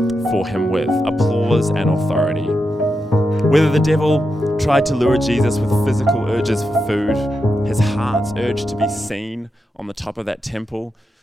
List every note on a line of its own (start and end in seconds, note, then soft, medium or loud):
0.00 1.15 A#2 medium
0.00 1.22 A#3 soft
0.00 0.12 F#4 soft
0.00 1.22 C#5 soft
0.00 1.15 C#6 soft
0.00 1.17 F#6 soft
0.00 1.18 C#7 soft
0.25 0.75 F#5 soft
0.55 1.06 F#4 soft
0.87 1.19 C#4 soft
0.87 1.20 F#5 soft
1.19 3.08 G#2 medium
1.19 1.71 A#4 soft
1.50 1.83 D#3 soft
1.50 2.02 G#4 soft
1.84 2.35 D#3 soft
2.16 2.67 D#5 medium
2.47 2.99 G#4 soft
2.80 3.31 D#5 medium
3.11 5.02 G#2 medium
3.11 3.63 A#4 medium
3.44 3.75 D#3 soft
3.44 3.96 G#4 medium
3.77 4.28 D#3 medium
4.09 4.61 D#5 soft
4.42 4.93 G#4 medium
4.74 5.06 D#5 medium
5.06 7.06 C#2 medium
5.06 5.59 C#5 medium
5.37 5.69 G#2 soft
5.37 5.91 G#4 medium
5.71 6.25 G#2 soft
6.07 6.61 F5 medium
6.39 6.95 G#4 soft
6.75 7.31 F5 soft
7.08 9.11 C#2 soft
7.08 7.66 C#5 soft
7.42 7.76 G#2 soft
7.42 8.00 G#4 soft
7.78 8.35 G#2 soft
8.13 8.70 F5 soft
8.47 9.04 G#4 soft
8.81 9.11 F5 soft